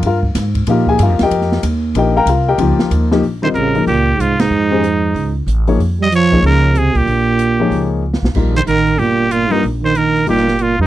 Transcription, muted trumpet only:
0, 0, Header, 1, 2, 480
1, 0, Start_track
1, 0, Tempo, 320171
1, 1000, Time_signature, 4, 2, 24, 8
1, 16281, End_track
2, 0, Start_track
2, 0, Title_t, "Muted trumpet"
2, 0, Program_c, 0, 59
2, 5151, Note_on_c, 0, 72, 88
2, 5228, Note_off_c, 0, 72, 0
2, 5318, Note_on_c, 0, 70, 80
2, 5762, Note_off_c, 0, 70, 0
2, 5810, Note_on_c, 0, 67, 88
2, 6307, Note_on_c, 0, 65, 79
2, 6329, Note_off_c, 0, 67, 0
2, 6602, Note_on_c, 0, 63, 76
2, 6625, Note_off_c, 0, 65, 0
2, 8029, Note_off_c, 0, 63, 0
2, 9032, Note_on_c, 0, 75, 93
2, 9174, Note_off_c, 0, 75, 0
2, 9224, Note_on_c, 0, 73, 93
2, 9639, Note_off_c, 0, 73, 0
2, 9688, Note_on_c, 0, 70, 91
2, 10165, Note_on_c, 0, 68, 80
2, 10188, Note_off_c, 0, 70, 0
2, 10445, Note_on_c, 0, 67, 78
2, 10468, Note_off_c, 0, 68, 0
2, 11874, Note_off_c, 0, 67, 0
2, 12842, Note_on_c, 0, 72, 84
2, 12919, Note_off_c, 0, 72, 0
2, 13012, Note_on_c, 0, 70, 87
2, 13476, Note_on_c, 0, 67, 86
2, 13498, Note_off_c, 0, 70, 0
2, 13966, Note_on_c, 0, 65, 81
2, 13989, Note_off_c, 0, 67, 0
2, 14267, Note_on_c, 0, 63, 78
2, 14290, Note_off_c, 0, 65, 0
2, 14446, Note_off_c, 0, 63, 0
2, 14764, Note_on_c, 0, 72, 85
2, 14944, Note_on_c, 0, 70, 85
2, 14967, Note_off_c, 0, 72, 0
2, 15415, Note_off_c, 0, 70, 0
2, 15430, Note_on_c, 0, 67, 83
2, 15920, Note_on_c, 0, 65, 80
2, 15943, Note_off_c, 0, 67, 0
2, 16202, Note_off_c, 0, 65, 0
2, 16211, Note_on_c, 0, 63, 78
2, 16281, Note_off_c, 0, 63, 0
2, 16281, End_track
0, 0, End_of_file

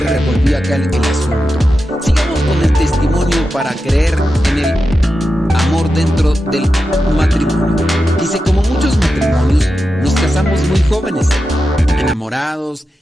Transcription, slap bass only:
0, 0, Header, 1, 2, 480
1, 0, Start_track
1, 0, Tempo, 571429
1, 1347, Time_signature, 4, 2, 24, 8
1, 10193, End_track
2, 0, Start_track
2, 0, Title_t, "Slap bass"
2, 0, Program_c, 0, 36
2, 0, Note_on_c, 0, 38, 100
2, 132, Note_off_c, 0, 38, 0
2, 385, Note_on_c, 0, 42, 97
2, 752, Note_off_c, 0, 42, 0
2, 2217, Note_on_c, 0, 38, 99
2, 2292, Note_off_c, 0, 38, 0
2, 3747, Note_on_c, 0, 40, 100
2, 3973, Note_off_c, 0, 40, 0
2, 4226, Note_on_c, 0, 33, 98
2, 4593, Note_off_c, 0, 33, 0
2, 6057, Note_on_c, 0, 40, 98
2, 6132, Note_off_c, 0, 40, 0
2, 6148, Note_on_c, 0, 33, 100
2, 6514, Note_off_c, 0, 33, 0
2, 7587, Note_on_c, 0, 38, 101
2, 7812, Note_off_c, 0, 38, 0
2, 8065, Note_on_c, 0, 42, 101
2, 8432, Note_off_c, 0, 42, 0
2, 9896, Note_on_c, 0, 38, 103
2, 9972, Note_off_c, 0, 38, 0
2, 9984, Note_on_c, 0, 38, 103
2, 10193, Note_off_c, 0, 38, 0
2, 10193, End_track
0, 0, End_of_file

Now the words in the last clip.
revolvió acá el, el, asunto. Sigamos con el testimonio para creer en el amor dentro del matrimonio. Dice, como muchos matrimonios, nos casamos muy jóvenes, enamorados,